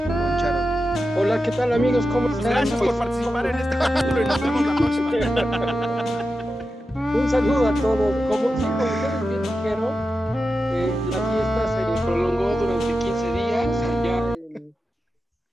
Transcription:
0.05 upright bass F1, grand piano F3 G#3 C4 D#4
0.09 tenor saxophone F4, grand piano G4, brush sweep
0.92 upright bass A1, snare, hi-hat pedal
0.96 tenor saxophone D#4
1.51 snare
1.71 grand piano F3 G#3
1.76 upright bass A#1, grand piano C4 D4, tenor saxophone C#4, brush sweep
1.82 tenor saxophone D4, grand piano G4
2.33 tenor saxophone G3
2.41 tenor saxophone G#3
2.65 snare, hi-hat pedal
2.70 tenor saxophone A#3
3.21 snare
3.47 upright bass D#2, tenor saxophone B3, brush sweep
3.53 tenor saxophone C4
4.02 grand piano F3 G3 A#3 D4
4.07 grand piano G4
4.36 snare, hi-hat pedal
4.41 tenor saxophone D4
5.17 upright bass A#1, grand piano A#3 C4 D#4 A4, brush sweep, snare
5.26 tenor saxophone A#3
5.62 grand piano A4
6.04 grand piano A#4, snare, hi-hat pedal
6.48 grand piano C5
6.60 muted upright bass stroke
6.89 upright bass C2, brush sweep
6.95 tenor saxophone D4
7.43 grand piano D#3 A#3 C4 D4
7.48 grand piano G4
7.75 snare, hi-hat pedal
7.80 tenor saxophone C4
8.29 muted upright bass stroke, snare
8.51 grand piano D#3 A3
8.57 upright bass F2, grand piano C4 D4, brush sweep, snare
8.63 tenor saxophone A3, grand piano G4
9.22 tenor saxophone G3
9.43 snare, hi-hat pedal
9.48 tenor saxophone A3
9.70 upright bass G2
9.98 upright bass F2
10.26 upright bass A#1, brush sweep
10.34 tenor saxophone C4
10.78 grand piano F3 G3
10.84 grand piano C4 D4
10.89 grand piano G4
11.11 snare, hi-hat pedal
11.17 tenor saxophone A3
11.36 upright bass C2
11.66 upright bass A1
11.94 upright bass F1, brush sweep, snare
12.03 tenor saxophone A#3
12.51 grand piano A#3 D4 F4 A4
12.79 grand piano A#4, snare, hi-hat pedal
13.07 upright bass C2, grand piano C5
13.33 upright bass F2, grand piano D5
13.60 upright bass A#1, grand piano F3 A#3
13.65 grand piano C4 D4, brush sweep
13.70 grand piano G4

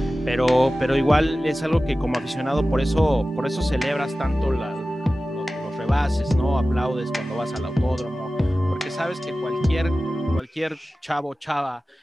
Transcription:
Already playing: sub bass E1, tine electric piano E3 B3 D4 G4, analog synth pad E4 D5 G5, impact
0.48 finger snap
0.90 sub bass F#1
1.10 sub bass F#1, kick
1.73 sub bass G1, kick
2.15 finger snap
2.52 tine electric piano E3 A3
2.56 sub bass A1, tine electric piano C#4, analog synth pad G4 A5
2.60 tine electric piano D4 G4
2.98 kick
3.60 sub bass B1
3.81 finger snap
4.23 sub bass C2
5.06 kick
5.48 finger snap
5.89 sub bass C#2, kick
6.27 sub bass D2, tine electric piano D3 A3, kick, closed hi-hat, swell
6.31 tine electric piano C4, analog synth pad F#4 C6
6.35 tine electric piano E4
6.42 tine electric piano F#4
7.14 finger snap, closed hi-hat
7.56 sub bass E2, closed hi-hat
7.77 sub bass E2, kick
7.98 closed hi-hat
8.39 sub bass F#2, kick
8.81 finger snap, closed hi-hat
9.23 closed hi-hat
9.60 tine electric piano D3 A3, kick, closed hi-hat
9.64 sub bass D2, tine electric piano C4
9.69 tine electric piano E4
10.27 sub bass E2

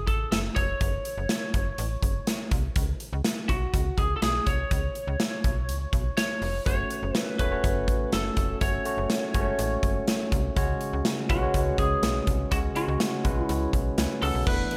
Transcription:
0.07 fm bass A1, lead electric guitar A4, kick, closed hi-hat
0.32 fm bass F#1, lead electric guitar A4, snare, closed hi-hat
0.56 fm bass F1, lead electric guitar C#5, kick, closed hi-hat
0.81 fm bass F#1, kick, closed hi-hat
1.05 closed hi-hat
1.17 fm bass F#1
1.29 snare, closed hi-hat
1.54 fm bass F#1, kick, closed hi-hat
1.78 fm bass A1, closed hi-hat
2.02 fm bass F#1, kick, closed hi-hat
2.27 snare, closed hi-hat
2.51 fm bass C2, kick, closed hi-hat
2.76 fm bass C#2, kick, closed hi-hat
3.00 closed hi-hat
3.13 fm bass C#2
3.24 snare, closed hi-hat
3.49 fm bass B1, lead electric guitar F#4, kick, closed hi-hat
3.74 fm bass C#2, kick, closed hi-hat
3.98 fm bass C#2, lead electric guitar G#4, kick, closed hi-hat
4.16 lead electric guitar A4
4.22 fm bass B1, lead electric guitar G#4, snare, closed hi-hat
4.47 fm bass C2, lead electric guitar C#5, kick, closed hi-hat
4.71 fm bass C#2, kick, closed hi-hat
4.95 closed hi-hat
5.07 fm bass C#2
5.20 snare, closed hi-hat
5.44 fm bass B1, kick, closed hi-hat
5.68 fm bass C#2, closed hi-hat
5.93 fm bass B1, kick, closed hi-hat
6.17 lead electric guitar C#5, snare, closed hi-hat
6.42 fm bass F1, open hi-hat
6.66 fm bass F#1, tine electric piano A3 C#4 F#4 C#5, lead electric guitar C#5, kick, closed hi-hat
6.90 closed hi-hat
7.03 fm bass F#1
7.15 lead electric guitar B4, snare, closed hi-hat
7.39 fm bass E1, tine electric piano A3 C#4 F#4 C#5, lead electric guitar B4, kick, closed hi-hat
7.51 tine electric piano A3 C#4 F#4 C#5
7.64 fm bass F#1, kick, closed hi-hat
7.88 fm bass A1, kick, closed hi-hat
8.12 fm bass F#1, lead electric guitar A4, snare, closed hi-hat
8.37 fm bass F1, kick, closed hi-hat
8.61 fm bass F#1, tine electric piano A3 C#4 F#4 C#5, lead electric guitar C#5, kick, closed hi-hat
8.85 tine electric piano A3 C#4 F#4 C#5, closed hi-hat
8.98 fm bass F#1
9.10 snare, closed hi-hat
9.34 fm bass F#1, tine electric piano G#3 C#4 F#4 C#5, kick, closed hi-hat
9.40 tine electric piano A3
9.59 fm bass A1, closed hi-hat
9.83 fm bass F#1, kick, closed hi-hat
10.08 snare, closed hi-hat
10.32 fm bass C2, kick, closed hi-hat
10.56 fm bass C#2, tine electric piano C#3 G#3 C#4 F#4 C#5, kick, closed hi-hat
10.81 closed hi-hat
10.93 fm bass C#2
11.05 snare, closed hi-hat
11.29 fm bass B1, tine electric piano G#3 C#4 F#4 B4, lead electric guitar F#4, kick, closed hi-hat
11.41 tine electric piano G#3 C#4 F#4 C#5
11.54 fm bass C#2, kick, closed hi-hat
11.78 fm bass C#2, lead electric guitar G#4, kick, closed hi-hat
12.03 fm bass B1, snare, closed hi-hat
12.27 fm bass C2, kick, closed hi-hat
12.51 fm bass C#2, tine electric piano C#3 G#3 C#4 F#4 C#5, lead electric guitar F#4, kick, closed hi-hat
12.75 tine electric piano G#3 C#4 F#4 C#5, lead electric guitar F#4, closed hi-hat
12.88 fm bass C#2
13.00 snare, closed hi-hat
13.24 fm bass B1, tine electric piano G#3 C#4 F#4 B4, kick, closed hi-hat
13.42 lead electric guitar E4
13.49 fm bass C#2, closed hi-hat
13.73 fm bass B1, kick, closed hi-hat
13.98 fm bass C#2, tine electric piano B4 G#5, snare, closed hi-hat
14.22 fm bass C#2, lead electric guitar A4, tine electric piano F#5, open hi-hat
14.35 fm bass B1
14.46 fm bass E1, tine electric piano E3 A3 B3 D4 E4 B4, lead electric guitar B4, kick, crash
14.71 closed hi-hat

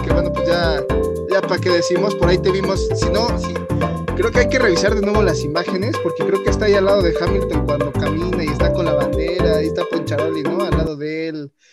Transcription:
0.10 analog synth bass C2, synth pluck E3 G3 C4 D4, clean electric guitar G4 D5, marimba D5, kick, cross-stick, shaker
0.24 shaker
0.36 clean electric guitar A4 C5, marimba C5, high agogo, shaker
0.51 synth pluck E3 G3 C4 D4, clean electric guitar A4 C5, cross-stick, shaker
0.63 marimba G4, kick, shaker
0.78 clean electric guitar B4 D5, shaker
0.89 analog synth bass E2, synth pluck E3 G3 C4 D4, marimba A4, clean electric guitar C5 E5, kick, cross-stick, high agogo, shaker
1.04 shaker
1.15 shaker
1.31 clean electric guitar B4 D5, high agogo, shaker
1.42 synth pluck E3 G3 C4 D4, clean electric guitar B4 D5, cross-stick, shaker
1.57 mid tom, shaker
1.69 clean electric guitar G4 C5, marimba C5, cross-stick, high agogo, shaker
1.84 shaker
1.96 synth pluck E3 G3 C4 D4, clean electric guitar F4 A4, marimba G4, cross-stick, shaker
2.10 high agogo, shaker
2.22 analog synth bass D2, synth pluck F3 A3 D4 F4, clean electric guitar D4 G4, kick, cross-stick, shaker
2.37 shaker
2.49 clean electric guitar F4 A4, high agogo, shaker
2.63 synth pluck F3 A3 D4 F4, clean electric guitar F4 A4, cross-stick, shaker
2.76 marimba A4, kick, shaker
2.90 clean electric guitar E4 G4, mid tom, shaker
3.02 analog synth bass E2, synth pluck F3 A3 D4 F4, marimba C5, kick, cross-stick, high agogo, shaker
3.16 clean electric guitar F4 A4, shaker
3.28 analog synth bass F2, synth pluck F3 A3 D4 F4, kick, shaker
3.43 high agogo, shaker
3.56 clean electric guitar A4 C5, cross-stick, shaker
3.69 analog synth bass D2, synth pluck F3 A3 D4 F4, mid tom, shaker
3.81 analog synth bass E2, clean electric guitar A4 D5, cross-stick, high agogo, low woodblock, shaker
3.96 shaker
4.08 analog synth bass F1, synth pluck F3 A3 D4 F4, cross-stick, shaker
4.22 high agogo, shaker
4.35 analog synth bass G1, synth pluck G3 B3 D4 G4, clean electric guitar G4 B4, marimba D5, kick, cross-stick, shaker
4.49 shaker
4.61 clean electric guitar F4 A4, marimba B4, high agogo, shaker
4.76 synth pluck G3 B3 D4 G4, clean electric guitar G4 B4, cross-stick, shaker
4.88 marimba G4, kick, shaker
5.02 clean electric guitar B4 D5, shaker
5.14 analog synth bass B1, synth pluck G3 B3 D4 G4, marimba A4, clean electric guitar C5 E5, kick, cross-stick, high agogo, shaker
5.29 shaker
5.40 shaker
5.55 clean electric guitar B4 D5, high agogo, shaker
5.67 synth pluck G3 B3 D4 G4, clean electric guitar B4 D5, cross-stick, shaker
5.82 mid tom, shaker
5.94 clean electric guitar G4 B4, marimba B4, cross-stick, high agogo, shaker
6.09 shaker
6.20 synth pluck G3 B3 D4 G4, clean electric guitar F4 A4, marimba G4, cross-stick, shaker
6.35 high agogo, shaker
6.47 analog synth bass G1, synth pluck G3 B3 D4 G4, clean electric guitar G4 B4, kick, cross-stick, shaker
6.62 shaker
6.74 clean electric guitar F4 A4, high agogo, shaker
6.88 synth pluck G3 B3 D4 G4, clean electric guitar G4 B4, cross-stick, shaker
7.01 marimba A4, kick, shaker
7.15 clean electric guitar B4 D5, shaker
7.26 analog synth bass A1, synth pluck G3 B3 D4 G4, marimba B4, kick, cross-stick, high agogo, shaker
7.41 clean electric guitar G4 B4, shaker
7.53 analog synth bass B1, synth pluck G3 B3 D4 G4, kick, shaker
7.68 high agogo, shaker
7.80 clean electric guitar B4 D5, cross-stick, shaker
7.94 analog synth bass G1, synth pluck G3 B3 D4 G4, mid tom, shaker
8.06 clean electric guitar B4 D5, cross-stick, high agogo, shaker
8.21 analog synth bass A1, shaker
8.33 synth pluck G3 B3 D4 G4, cross-stick, shaker
8.47 analog synth bass B1, high agogo, shaker
8.59 analog synth bass C2, synth pluck G3 C4 D4 E4, clean electric guitar G4 C5, marimba D5, kick, cross-stick, shaker
8.74 shaker
8.86 clean electric guitar F4 A4, marimba C5, high agogo, shaker
9.01 synth pluck G3 C4 D4 E4, clean electric guitar A4 C5, cross-stick, shaker
9.13 marimba G4, kick, shaker
9.27 clean electric guitar B4 D5, shaker
9.39 analog synth bass E2, synth pluck G3 C4 D4 E4, marimba A4, clean electric guitar C5 E5, kick, cross-stick, high agogo, shaker
9.53 shaker
9.65 shaker
9.80 clean electric guitar B4 D5, high agogo, shaker
9.92 synth pluck G3 C4 D4 E4, clean electric guitar B4 D5, cross-stick, shaker
10.07 mid tom, shaker
10.18 marimba G4, clean electric guitar G4 C5, cross-stick, high agogo, shaker
10.34 shaker
10.45 synth pluck G3 C4 D4 E4, clean electric guitar E4 G4, marimba F4, cross-stick, shaker
10.60 high agogo, shaker
10.72 analog synth bass D2, synth pluck F3 A3 D4 F4, clean electric guitar F4 A4, kick, cross-stick, shaker

